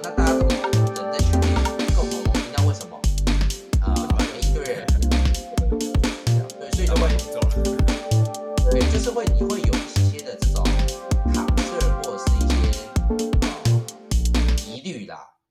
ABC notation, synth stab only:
X:1
M:4/4
L:1/16
Q:"Swing 16ths" 1/4=130
K:Gm
V:1 name="Synth stab"
z [A,CG] [A,CG] z8 [A,CG]4- [A,CG] | z [B,FG] [B,FG] z12 z | z [B,DF] [B,DF] z8 [B,DF]3 z2 | z [B,DA] [B,DA] z12 z |
z [A,CG] [A,CG] z8 [A,CG] z [A,CG] z2 | z [B,FG] [B,FG] z12 z | z [B,DF] [B,DF] z8 [B,DF]3 z2 | z [B,DA] [B,DA] z12 z |]